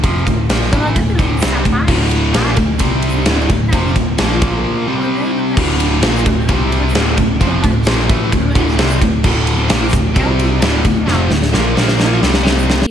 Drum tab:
CC |----------------|x---------------|----------------|x---------------|
RD |x-x-x-x-x-x-x-x-|--x-x-x-x-x-x-x-|x-x-x-x---------|--x-x-x-x-x-x-x-|
SD |----oo------o---|----oo------o---|----o-----------|----o-------o---|
BD |o-o---o-o-o---o-|o-----o-o-----o-|o-o---o---------|o-----o-o-----o-|

CC |----------------|x---------------|----------------|
RD |x-x-x-x-x-x-x-x-|--x-x-x-x-x-x-x-|----------------|
SD |----oo------o---|----o-------o---|o-ooo-ooo-ooo-oo|
BD |o-o---o-o-o---o-|o-----o-o-----o-|----------------|